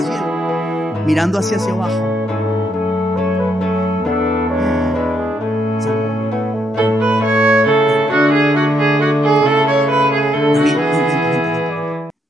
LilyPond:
<<
  \new Staff \with { instrumentName = "Cornet" } { \time 3/4 \key a \major \tempo 4 = 134 gis'2 r4 | a'8 b'8 cis''4 a'4 | a'4 cis''8 b'8 a'4 | a'4 cis''4 b'8 gis'8 |
a'2~ a'8 r8 | cis''4 cis''4 cis''4 | d''4 d''4 d''4 | e''2 e''4 |
e''2 d''8 r8 | }
  \new Staff \with { instrumentName = "Viola" } { \time 3/4 \key a \major e'2~ e'8 r8 | cis'4 cis'4 cis'4 | cis'4 cis'4 cis'4 | d'4 d'4 d'4 |
cis'2~ cis'8 r8 | a'8 b'8 cis''4 a'4 | fis'8 gis'8 fis'8 gis'8 fis'8 gis'8 | a'8 cis''8 b'8 gis'8 a'8 fis'8 |
gis'2 r4 | }
  \new Staff \with { instrumentName = "Lute" } { \time 3/4 \key a \major r4 <b e'>4 <b e'>4 | r4 <a cis' e'>4 <cis' e' a'>4 | r4 <a cis' a'>4 <a cis' a'>4 | <b d' e'>4 r4 <gis d' e'>4 |
r4 <a cis' e'>4 <a cis' e'>4 | <a cis' e'>4 <a cis' e'>4 <a cis' e'>4 | <a d' fis'>2. | <a e'>2. |
<b e'>2. | }
  \new Staff \with { instrumentName = "Lute" } { \clef bass \time 3/4 \key a \major e2 gis,8 r8 | a,2 gis,4 | fis,2. | e,2. |
a,2~ a,8 r8 | a,2 cis4 | d2. | cis2 d4 |
e2~ e8 r8 | }
  \new Staff \with { instrumentName = "Bassoon" } { \time 3/4 \key a \major b2~ b8 r8 | a4 a4 a4 | a4 a4 a4 | b4 gis4 gis4 |
a4 a8 cis'8 b8 a8 | a4 a4 a4 | a4 a4 a4 | a2 a4 |
b2~ b8 r8 | }
  \new Staff \with { instrumentName = "Cello" } { \clef bass \time 3/4 \key a \major e2 gis,8 r8 | a,2 gis,4 | fis,2. | e,2. |
a,2~ a,8 r8 | a,2 cis4 | d2. | cis2 d4 |
e2~ e8 r8 | }
>>